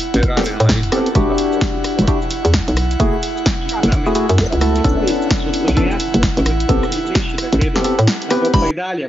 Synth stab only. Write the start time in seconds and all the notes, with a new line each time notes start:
0.37 B3 C4 G4 A4
0.92 B3 C4 G4 A4
1.15 D4 E4 F#4 G4
2.08 D4 E4 F#4 G4
3.00 A3 E4 F#4 G#4
4.06 A3 E4 F#4 G#4
4.15 A3 E4 F#4 G#4
4.61 A3 E4 F#4 A4
4.84 B3 C#4 D4 A4
5.77 B3 C#4 D4 A4
6.69 B3 C4 G4 A4
7.76 B3 C4 G4 A4
7.84 B3 C4 G4 A4
8.31 B3 C4 G4 B4
8.54 D4 E4 F#4 G4